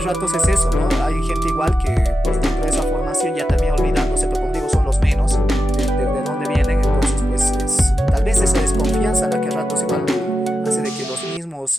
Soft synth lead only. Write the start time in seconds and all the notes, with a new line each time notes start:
Already playing: C#5
0.14 B4
2.44 D5
2.82 B4
3.01 C#5
3.20 B4
4.54 A4
5.50 D5
5.88 B4
6.07 C#5
6.26 B4
8.55 C#5
8.94 A4
9.13 C#5
9.31 B4
10.66 A4